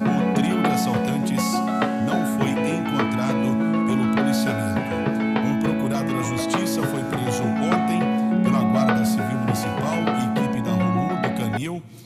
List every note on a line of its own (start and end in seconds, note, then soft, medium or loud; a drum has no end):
0.00 1.21 F#3 medium
0.00 0.34 A3 medium
0.00 0.93 C#4 medium
0.05 0.90 F#1 medium
0.05 2.41 F#2 medium
0.05 0.62 F#4 medium
0.05 cajon bass medium
0.20 0.34 B4 medium
0.35 2.11 A3 medium
0.35 cajon bass loud
0.49 0.78 A4 medium
0.49 cajon slap soft
0.63 1.52 F#4 medium
0.63 cajon slap loud
0.93 2.37 C#2 medium
0.93 1.82 C#4 medium
0.93 1.08 B4 medium
0.93 cajon bass medium
1.22 2.47 F#3 medium
1.22 cajon slap soft
1.37 1.52 C#5 medium
1.53 2.41 F#4 medium
1.53 cajon slap soft
1.67 1.81 E5 medium
1.82 3.29 C#4 medium
1.82 cajon slap loud
2.11 2.70 A3 medium
2.11 2.25 F#5 medium
2.11 cajon slap soft
2.41 3.25 A1 loud
2.41 4.75 A2 medium
2.41 2.98 E4 medium
2.41 cajon bass loud
2.56 2.70 B4 medium
2.70 4.47 A3 medium
2.70 cajon slap soft
2.85 3.13 A4 medium
2.99 3.88 E4 medium
2.99 cajon slap loud
3.29 4.73 E2 medium
3.29 4.18 C#4 medium
3.29 3.43 B4 medium
3.29 cajon bass medium
3.58 5.93 E3 medium
3.58 cajon slap soft
3.73 3.88 C#5 medium
3.89 4.76 E4 medium
4.03 4.17 E5 medium
4.17 5.64 C#4 medium
4.17 4.31 F#5 medium
4.17 cajon slap loud
4.46 5.05 A3 medium
4.46 4.61 F#5 medium
4.46 cajon slap soft
4.76 5.61 A1 loud
4.76 7.11 A2 medium
4.76 5.34 E4 medium
4.76 cajon bass loud
4.91 5.05 B4 medium
5.05 6.83 A3 medium
5.05 cajon bass loud
5.20 5.48 A4 medium
5.20 cajon slap soft
5.35 6.22 E4 medium
5.35 cajon slap loud
5.64 7.08 E2 medium
5.64 6.53 C#4 medium
5.64 5.79 B4 medium
5.64 cajon bass medium
5.81 cajon slap soft
5.94 7.18 E3 medium
5.94 cajon slap soft
6.09 6.23 C#5 medium
6.24 7.12 E4 medium
6.24 cajon slap soft
6.38 6.52 E5 medium
6.54 8.01 C#4 medium
6.54 cajon slap loud
6.82 7.42 A3 medium
6.82 6.96 F#5 medium
6.82 cajon bass loud
6.98 cajon slap soft
7.12 7.96 A1 loud
7.12 9.46 A2 medium
7.12 7.71 F#4 medium
7.12 cajon bass loud
7.26 7.41 B4 medium
7.42 9.18 A3 medium
7.42 cajon slap soft
7.56 7.84 A4 medium
7.72 8.60 F#4 medium
7.72 cajon slap loud
8.01 9.44 C#2 medium
8.01 8.89 C#4 medium
8.01 8.14 B4 medium
8.01 cajon bass medium
8.30 10.65 F#3 medium
8.30 cajon slap soft
8.45 8.59 C#5 medium
8.61 9.48 F#4 medium
8.75 8.88 E5 medium
8.89 10.35 C#4 medium
8.89 9.03 F#5 medium
8.89 cajon slap loud
9.18 9.76 A3 medium
9.18 9.32 F#5 medium
9.18 cajon slap soft
9.47 10.32 A1 loud
9.47 11.57 A2 medium
9.47 10.07 F#4 medium
9.47 cajon bass loud
9.63 9.76 B4 medium
9.77 11.52 A3 medium
9.77 cajon bass loud
9.92 10.20 A4 medium
9.92 cajon slap soft
10.07 10.94 F#4 medium
10.07 cajon slap loud
10.36 11.57 C#2 medium
10.36 11.23 C#4 medium
10.36 10.50 B4 medium
10.36 cajon bass medium
10.65 11.57 F#3 medium
10.65 cajon slap soft
10.80 10.94 C#5 medium
10.95 11.57 F#4 medium
10.95 cajon slap soft
11.09 11.23 E5 medium
11.24 11.57 C#4 medium
11.24 cajon slap loud
11.53 11.57 A3 medium
11.53 11.57 F#5 medium
11.53 cajon slap soft